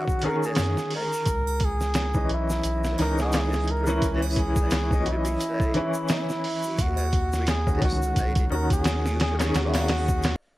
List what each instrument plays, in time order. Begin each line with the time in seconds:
Already playing: upright piano D#3 C#4 F#4, muted trumpet F#4
0.08 kick, shaker
0.22 upright piano D#3 C#4, muted trumpet A#4, closed hi-hat
0.26 upright piano G#4
0.43 muted trumpet G#4, shaker
0.55 analog synth bass F#2, snare, closed hi-hat, shaker
0.77 snare, shaker
0.91 open hi-hat
0.96 muted trumpet A#4
1.13 shaker
1.25 analog synth bass C#2, kick, closed hi-hat, shaker
1.47 triangle, shaker
1.60 kick, closed hi-hat
1.65 muted trumpet G#4
1.81 snare, shaker
1.94 snare, closed hi-hat, shaker
2.14 upright piano E3 C#4 D#5, kick, shaker
2.29 analog synth bass B1, closed hi-hat
2.34 muted trumpet E4
2.50 snare, shaker
2.64 analog synth bass B1, closed hi-hat, shaker
2.84 snare, shaker
2.98 analog synth bass C#2, upright piano E3 C#4 D#4, muted trumpet A#4, snare, closed hi-hat, triangle
3.18 muted trumpet G#4, snare, shaker
3.32 snare, closed hi-hat, shaker
3.53 snare, shaker
3.67 muted trumpet A#4, closed hi-hat
3.86 upright piano E3 C#4 E4, shaker
4.02 analog synth bass C#2, kick, closed hi-hat, shaker
4.22 triangle, shaker
4.36 muted trumpet G#4, kick, closed hi-hat
4.56 kick, shaker
4.71 snare, closed hi-hat, shaker
4.91 upright piano E3 C#4 D#5, kick, shaker
5.06 analog synth bass B1, muted trumpet E4, closed hi-hat
5.25 closed hi-hat, shaker
5.40 closed hi-hat, shaker
5.60 kick, shaker
5.74 upright piano E3 C#4 E4, closed hi-hat
5.94 shaker
6.08 muted trumpet E4, snare, closed hi-hat, shaker
6.29 snare, shaker
6.44 open hi-hat
6.63 shaker
6.78 analog synth bass D#2, muted trumpet F#4, kick, closed hi-hat, shaker
6.97 triangle, shaker
7.13 kick, closed hi-hat
7.33 snare, shaker
7.47 muted trumpet G#4, snare, closed hi-hat, shaker
7.67 upright piano D#3 C#4 F#4, kick, shaker
7.82 analog synth bass C#2, muted trumpet F#4, kick, closed hi-hat
8.02 shaker
8.16 analog synth bass C#2, kick, closed hi-hat, shaker
8.35 kick, closed hi-hat, shaker
8.50 analog synth bass D#2, upright piano D#3 C#4 F#4, muted trumpet A#4, triangle
8.70 muted trumpet G#4, kick, closed hi-hat, shaker
8.84 snare, closed hi-hat, shaker
9.06 snare, shaker
9.20 muted trumpet G#4, snare, closed hi-hat
9.39 upright piano D#3 C#4 G#4, snare, closed hi-hat, shaker
9.55 analog synth bass D#2, muted trumpet F#4, snare, closed hi-hat, shaker
9.74 snare, closed hi-hat, triangle, shaker
9.88 snare, closed hi-hat
10.08 kick, shaker
10.23 snare, closed hi-hat, shaker